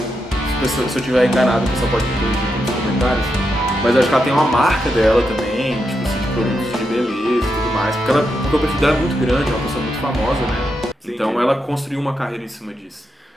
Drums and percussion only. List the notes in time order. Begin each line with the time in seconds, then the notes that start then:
0.31 kick, ride
0.65 ride
0.98 ride
1.33 snare, ride
1.66 kick, ride
2.00 kick, ride
2.17 kick
2.34 ride
2.67 snare, ride
3.01 kick, ride
3.34 kick, ride
3.68 ride
4.02 snare, ride
4.37 snare
4.53 floor tom
4.70 kick, crash
5.04 kick
5.38 snare, open hi-hat
6.06 kick, open hi-hat
6.74 snare, open hi-hat
7.42 kick, open hi-hat
8.10 snare, open hi-hat
8.44 kick
8.78 kick, open hi-hat
9.30 kick
9.46 snare, open hi-hat
10.15 kick, open hi-hat
10.49 kick
10.83 snare, open hi-hat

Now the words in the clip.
se, se eu estiver enganado, o pessoal pode me corrigir aqui nos comentários. Mas eu acho que ela tem uma marca dela também, tipo assim, de produtos hum. de beleza e tudo mais. Porque, ela, porque o perfil dela é muito grande, é uma pessoa muito famosa, né? Sim, então ela construiu uma carreira em cima disso.